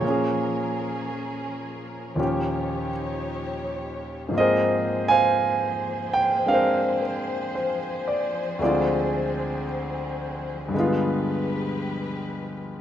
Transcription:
Already playing: string section F3 A#3 A#4, grand piano F4 C#5
0.00 grand piano A#2 F3
0.04 grand piano A#3 C#4, string section C#4 G#4
0.10 grand piano G#4
2.15 grand piano D#2 A#2 F3 A#3 C#4, string section F3 D#4 G4 C#5
2.20 grand piano G4
4.29 grand piano G#2 F3, string section F3 A#3 G#4 C5
4.34 grand piano A#3 C4 D#5
4.39 grand piano G#4 A#4 C5
5.08 grand piano C5 F5 G#5
6.13 grand piano G5
6.46 grand piano G#3 C4 D4 A#4 F5
6.53 grand piano A#4 C5
7.01 grand piano A#4
7.55 grand piano C5
8.08 grand piano D5
8.59 grand piano D2 D3 G#3 C4 D5, string section C4
8.64 grand piano F4 G#4
10.68 grand piano G2 D3
10.73 grand piano G#3 B3, string section G#3 G4 B4
10.79 grand piano F4

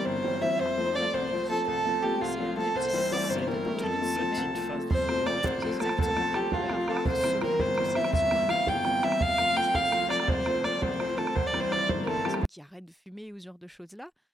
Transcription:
Already playing: upright piano E3 G3 C4
0.05 upright piano G1, fiddle C5
0.23 upright piano E3 G3 C4
0.41 upright piano E3 G3 C4, fiddle E5
0.59 upright piano F2, fiddle C5
0.77 upright piano F3 A3 C4
0.95 upright piano F3 A3 C4, fiddle D5
1.13 upright piano C2, fiddle C5
1.31 upright piano F3 A3 C4
1.49 upright piano F3 A3 C4, fiddle A4
1.67 upright piano C2, fiddle A4
1.85 upright piano F3 A3 C4
2.03 upright piano F3 A3 C4, fiddle G4
2.21 upright piano C2, fiddle F4
2.39 upright piano F3 A3 C4
2.57 upright piano F3 A3 C4, fiddle A4
2.75 upright piano C2, fiddle C5
2.93 upright piano E3 G3 C4
3.11 upright piano E3 G3 C4, fiddle D5
3.29 upright piano G1, fiddle C5
3.40 fiddle C5
3.47 upright piano E3 G3 C4, fiddle A#4
3.65 upright piano E3 G3 C4
3.83 upright piano F2, fiddle A4
4.01 upright piano F3 A3 C4
4.19 upright piano F3 A3 C4
4.37 upright piano C2
4.54 upright piano F3 A3 C4
4.72 upright piano F3 A3 C4
4.91 upright piano F2, fiddle C5, bodhran
5.08 upright piano F3 A3 C4, bodhran
5.26 upright piano F3 A3 C4, fiddle D5, bodhran
5.44 upright piano C2, fiddle C5, bodhran
5.62 upright piano F3 A3 C4, bodhran
5.80 upright piano F3 A3 C4, fiddle A4, bodhran
5.89 bodhran
5.98 upright piano C2, fiddle A4, bodhran
6.16 upright piano F3 A3 C4, bodhran
6.33 upright piano F3 A3 C4, fiddle G4, bodhran
6.52 upright piano C2, fiddle F4, bodhran
6.70 upright piano F3 A3 C4, bodhran
6.88 upright piano F3 A3 C4, fiddle A4, bodhran
6.97 bodhran
7.06 upright piano C2, fiddle C5, bodhran
7.23 upright piano E3 G3 C4, bodhran
7.41 upright piano E3 G3 C4, fiddle A#4, bodhran
7.59 upright piano G1, fiddle C5, bodhran
7.77 upright piano E3 G3 C4, bodhran
7.95 upright piano E3 G3 C4, fiddle E5, bodhran
8.04 bodhran
8.13 upright piano G1, fiddle E5, bodhran
8.31 upright piano E3 G3 C4, bodhran
8.48 upright piano E3 G3 C4, fiddle F5, bodhran
8.67 upright piano G1, fiddle G5, bodhran
8.84 upright piano E3 G3 C4, bodhran
9.02 upright piano E3 G3 C4, fiddle E5, bodhran
9.12 bodhran
9.20 upright piano F2, fiddle F5, bodhran
9.38 upright piano F3 A3 C4, bodhran
9.56 upright piano F3 A3 C4, fiddle G5, bodhran
9.74 upright piano C2, fiddle F5, bodhran
9.91 upright piano F3 A3 C4, bodhran
10.09 upright piano F3 A3 C4, fiddle D5, bodhran
10.20 fiddle D5, bodhran
10.27 upright piano C2, fiddle C5, bodhran
10.46 upright piano F3 A3 C4, bodhran
10.64 upright piano F3 A3 C4, fiddle D5, bodhran
10.81 upright piano C2, fiddle C5, bodhran
10.99 upright piano F3 A3 C4, bodhran
11.17 upright piano F3 A3 C4, fiddle A4, bodhran
11.27 bodhran
11.35 upright piano C2, fiddle C5, bodhran
11.47 fiddle D5
11.53 upright piano E3 G3 C4, bodhran
11.60 fiddle C5
11.71 upright piano E3 G3 C4, fiddle D5, bodhran
11.89 upright piano G1, fiddle C5, bodhran
12.04 upright piano E3 G3 C4, fiddle A4 A#4, bodhran
12.24 upright piano E3 G3 C4, fiddle G4, bodhran
12.34 bodhran

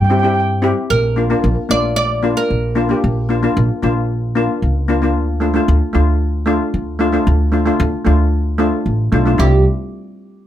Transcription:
Already playing: upright bass G2
0.04 steel pan G5
0.10 steel pan C4 E4 G4 G5
0.19 steel pan C4 G5
0.24 steel pan E4 G4 G5
0.34 steel pan G5
0.40 steel pan G5
0.62 steel pan C4 E4 G4
0.90 upright bass A#1, oud A#4
1.16 steel pan A#3 D4 F4
1.30 steel pan A#3 D4 F4
1.44 upright bass A#1
1.69 upright bass A#1, steel pan A#3 D4 F4, oud D5
1.96 oud D5
2.23 steel pan A#3 D4 F4
2.37 oud A#4
2.50 upright bass A#1
2.75 steel pan A#3 D4 F4
2.89 steel pan A#3 D4 G4
3.04 upright bass A#1
3.29 steel pan A#3 D4 F4
3.43 steel pan A#3 D4 F4
3.57 upright bass A#1
3.82 upright bass A#1, steel pan A#3 D4 F4
4.35 steel pan A#3 D4 F4
4.62 upright bass C#2
4.88 steel pan A#3 D4 F4
5.02 steel pan A#3 D4 F4
5.16 upright bass D2
5.40 steel pan A3 D4 F4
5.54 steel pan A3 D4 F4
5.68 upright bass D2
5.93 upright bass D2, steel pan A3 D4 F4
6.46 steel pan A3 D4 F4
6.74 upright bass D2
6.99 steel pan A3 D4 F4
7.12 steel pan A3 D4 F4
7.27 upright bass D2
7.52 steel pan A3 D4 F4
7.66 steel pan A3 D4 F4
7.80 upright bass D2
8.05 upright bass D2, steel pan A3 D4 F4
8.58 steel pan A3 D4 F4
8.86 upright bass A1
9.12 upright bass B1, steel pan A3 D4 F4
9.26 steel pan A3 D4 F4
9.38 upright bass C2, steel pan G3 C4 E4, oud G4

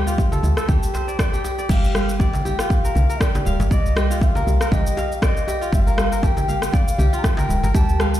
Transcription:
Already playing: fm bass D2, kora G4 A#4 D5 F5
0.07 kora F4, cabasa
0.18 kick, djembe tone, cabasa
0.32 kora A4, djembe slap, low conga, cabasa
0.42 fm bass D2, high conga, djembe tone, low conga, cabasa
0.57 kora A4, cross-stick, cabasa
0.68 fm bass D2, kora G4, kick, high conga, djembe tone, low conga, cabasa
0.83 cabasa
0.94 kora C5, djembe slap, djembe tone, cabasa
1.08 kora D5, cabasa
1.19 kora D5, kick, cross-stick, djembe tone, cabasa
1.33 kora G4, cabasa
1.44 kora G4, djembe slap, djembe tone, cabasa
1.58 kora D5, cabasa
1.69 fm bass G1, kora G4, bansuri F5, kick, crash, djembe tone, high conga, cabasa
1.84 cabasa
1.95 kora F5, cross-stick, high conga, djembe tone, cabasa
2.09 cabasa
2.19 kora D5, bansuri G5, kick, djembe tone, cabasa
2.33 djembe slap, low conga, cabasa
2.45 kora G4, djembe tone, high conga, low conga, cabasa
2.59 kora F4, cross-stick, cabasa
2.70 bansuri G5, kick, djembe tone, cabasa
2.75 bansuri F5
2.84 kora A#4, cabasa
2.95 fm bass C2, djembe tone, low conga, cabasa
3.09 kora A#4, cabasa
3.21 kora G4, bansuri D5, kick, cross-stick, djembe tone, cabasa
3.35 djembe slap, low conga, cabasa
3.45 fm bass D1, kora F5, high conga, djembe tone, cabasa
3.60 fm bass G1, djembe slap, cabasa
3.71 fm bass C2, kora D5, bansuri D#5, kick, djembe tone, high conga, cabasa
3.86 cabasa
3.96 kora G4, cross-stick, high conga, djembe tone, cabasa
4.10 kora F4, cabasa
4.21 bansuri F5, kick, djembe tone, cabasa
4.35 kora A#4, djembe slap, low conga, cabasa
4.47 fm bass C2, high conga, djembe tone, cabasa
4.61 kora A#4, cross-stick, cabasa
4.72 fm bass C2, kora G4, bansuri D#5, kick, high conga, djembe tone, low conga, cabasa
4.87 cabasa
4.97 kora F5, djembe slap, djembe tone, cabasa
5.12 cabasa
5.16 bansuri F5
5.22 kora D5, bansuri F5, kick, cross-stick, djembe tone, cabasa
5.27 bansuri D#5
5.37 cabasa
5.48 kora G4, djembe slap, djembe tone, cabasa
5.61 kora F4, cabasa
5.72 fm bass G1, bansuri F5, kick, high conga, djembe tone, cabasa
5.87 kora A#4, cabasa
5.98 cross-stick, djembe tone, high conga, cabasa
6.12 kora A#4, cabasa
6.23 kora G4, bansuri G5 A5, kick, djembe tone, cabasa
6.37 djembe slap, low conga, cabasa
6.48 kora F5, high conga, djembe tone, low conga, cabasa
6.62 cross-stick, cabasa
6.73 kora D5, bansuri F5, kick, djembe tone, cabasa
6.88 cabasa
6.98 fm bass C2, kora G4, djembe tone, low conga, cabasa
7.13 kora F4, cabasa
7.18 bansuri A#5
7.23 bansuri G5, kick, cross-stick, djembe tone, cabasa
7.37 kora A#4, djembe slap, low conga, cabasa
7.49 fm bass D1, high conga, djembe tone, cabasa
7.63 fm bass G1, kora A#4, djembe slap, cabasa
7.74 fm bass D2, kora G4, bansuri A5, kick, high conga, djembe tone, cabasa
7.89 cabasa
8.00 kora F5, cross-stick, high conga, djembe tone, cabasa
8.14 cabasa

